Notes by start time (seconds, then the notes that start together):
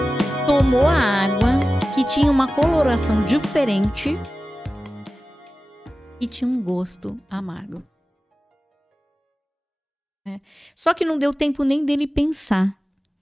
Already playing: C#3 B3 D#4 F#4 B4 D#5 F#5 G#5 C#6
0.19 snare, closed hi-hat
0.60 D#2, kick, closed hi-hat
0.81 D#2
1.01 closed hi-hat
1.41 F#2 F#5, kick, closed hi-hat
1.62 cross-stick
1.81 G#5, snare, closed hi-hat
2.22 D#5 A#5, kick, closed hi-hat
2.48 G#5
2.61 D#2 D#3 C#4 F4 G#4 F5, kick, closed hi-hat
3.03 closed hi-hat
3.24 F2
3.44 snare, closed hi-hat
3.84 F2, kick, closed hi-hat
4.06 F2
4.25 closed hi-hat
4.66 G#2, kick, closed hi-hat
4.86 cross-stick
5.06 snare, closed hi-hat
5.47 closed hi-hat
5.86 D#2 D#3 C#4 F4 A#4, kick, closed hi-hat
6.28 closed hi-hat
6.49 F2
6.68 F5, snare, closed hi-hat
6.93 G#5
7.09 F2, kick, closed hi-hat
7.18 A#5, closed hi-hat
7.29 F2, closed hi-hat
7.39 closed hi-hat
8.31 D#5 G#5
8.51 A#4 F5
8.71 A#4 D#5
8.91 G#4 C#5